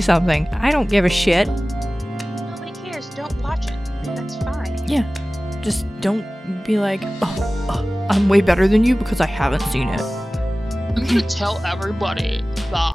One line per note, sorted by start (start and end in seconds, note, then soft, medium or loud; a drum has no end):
0.00 0.32 F1 loud
0.00 1.41 D3 medium
0.00 1.03 F3 medium
0.00 1.41 F3 medium
0.00 7.33 A3 medium
0.00 1.42 C4 medium
0.00 1.04 D4 medium
0.00 7.34 F4 medium
0.00 1.04 G4 medium
0.00 1.05 A4 medium
0.00 1.06 F5 medium
0.15 closed hi-hat medium
0.34 0.52 F1 medium
0.34 kick medium
0.34 closed hi-hat medium
0.52 1.41 F1 loud
0.52 kick medium
0.71 finger snap loud
0.71 closed hi-hat medium
0.89 closed hi-hat medium
1.07 1.45 F3 medium
1.07 1.45 D4 medium
1.07 1.45 G4 soft
1.07 1.46 A4 medium
1.07 1.46 C5 medium
1.07 closed hi-hat soft
1.20 closed hi-hat soft
1.33 closed hi-hat soft
1.43 2.02 A1 loud
1.43 3.99 A2 medium
1.43 4.02 C#3 medium
1.43 4.02 G3 medium
1.43 4.00 A3 medium
1.43 4.00 C4 medium
1.43 4.01 C#4 medium
1.43 7.34 C5 medium
1.43 kick loud
1.43 closed hi-hat medium
1.48 4.02 G4 medium
1.48 4.02 F5 medium
1.57 closed hi-hat medium
1.70 closed hi-hat medium
1.82 closed hi-hat medium
2.00 2.53 A2 medium
2.00 closed hi-hat soft
2.19 finger snap loud
2.19 closed hi-hat medium
2.38 closed hi-hat medium
2.57 closed hi-hat soft
2.75 closed hi-hat medium
2.93 closed hi-hat medium
3.11 closed hi-hat medium
3.30 3.48 G1 medium
3.30 kick medium
3.30 closed hi-hat medium
3.48 4.02 A1 loud
3.48 kick medium
3.67 finger snap loud
3.67 closed hi-hat medium
3.85 closed hi-hat medium
4.02 6.96 D3 medium
4.02 7.34 D3 medium
4.02 7.34 F3 medium
4.02 6.96 A3 medium
4.02 6.97 C4 medium
4.02 closed hi-hat soft
4.07 6.98 F4 medium
4.07 6.98 E5 medium
4.16 closed hi-hat soft
4.29 closed hi-hat soft
4.41 5.67 D2 loud
4.41 kick loud
4.41 closed hi-hat soft
4.53 closed hi-hat medium
4.65 closed hi-hat medium
4.78 closed hi-hat medium
4.96 closed hi-hat soft
5.15 finger snap loud
5.15 closed hi-hat medium
5.34 closed hi-hat medium
5.52 closed hi-hat soft
5.70 5.88 D2 loud
5.70 kick medium
5.70 closed hi-hat medium
5.89 reverse cymbal medium
7.00 7.37 D3 medium
7.00 7.38 A3 medium
7.00 7.38 C4 medium
7.00 7.38 F4 soft
7.00 7.39 E5 medium
7.36 7.73 G1 loud
7.36 9.94 D3 medium
7.36 9.94 F3 medium
7.36 9.92 G3 medium
7.36 12.92 G3 medium
7.36 9.94 A#3 medium
7.36 9.93 D4 medium
7.36 9.94 F4 medium
7.36 9.93 A4 medium
7.36 kick loud
7.36 closed hi-hat medium
7.36 crash loud
7.40 9.94 A#4 medium
7.40 8.85 F5 medium
7.74 8.13 G2 loud
7.74 kick medium
7.74 closed hi-hat medium
8.12 8.32 D2 loud
8.12 snare loud
8.12 closed hi-hat medium
8.30 8.48 G2 loud
8.48 9.38 G1 loud
8.48 kick medium
8.48 open hi-hat soft
8.86 closed hi-hat medium
9.23 closed hi-hat medium
9.41 9.95 G1 loud
9.41 9.60 A5 medium
9.41 9.60 D6 medium
9.41 kick loud
9.59 9.78 G5 medium
9.59 9.78 C6 medium
9.59 snare loud
9.59 closed hi-hat medium
9.79 10.14 F5 medium
9.79 10.14 A#5 medium
9.95 12.88 A2 medium
9.95 12.92 C3 medium
9.95 12.92 E3 medium
9.95 12.89 A3 medium
9.95 12.92 A3 medium
9.95 12.92 E4 medium
9.95 12.89 G4 medium
9.95 open hi-hat medium
9.99 12.90 C5 medium
9.99 12.91 E5 medium
10.34 10.73 A1 loud
10.34 kick loud
10.34 closed hi-hat medium
10.71 10.89 E2 medium
10.71 closed hi-hat medium
10.90 12.15 E2 loud
10.90 kick loud
11.08 snare loud
11.08 closed hi-hat medium
11.45 open hi-hat soft
11.82 closed hi-hat medium
12.19 12.73 A1 loud
12.19 kick loud
12.19 closed hi-hat medium
12.56 snare loud
12.56 closed hi-hat medium
12.75 12.92 A1 loud
12.75 kick loud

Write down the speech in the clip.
something? I don't give a shit. nobody cares. Don't watch it. That's fine. Yeah. Just don't be like, oh, oh, I'm way better than you because I haven't seen it. I'm Okay. gonna tell everybody that